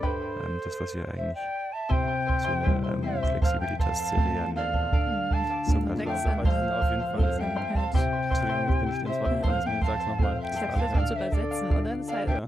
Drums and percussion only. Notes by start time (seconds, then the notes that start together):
0.03 bombo rim, bombo low
1.91 bombo low
2.29 bombo low
2.67 bombo low
3.23 bombo low
3.42 bombo low
3.79 bombo low
4.17 bombo low
4.74 bombo low
4.92 bombo low
5.31 bombo low
5.68 bombo low
6.26 bombo low
6.44 bombo low
6.82 bombo low
7.19 bombo low
7.57 bombo rim
7.75 bombo low
7.94 bombo low
8.31 bombo low
8.69 bombo low
9.26 bombo low
9.44 bombo low
9.81 bombo low
10.19 bombo low
10.76 bombo low
10.94 bombo low
11.32 bombo low
11.70 bombo low
12.27 bombo low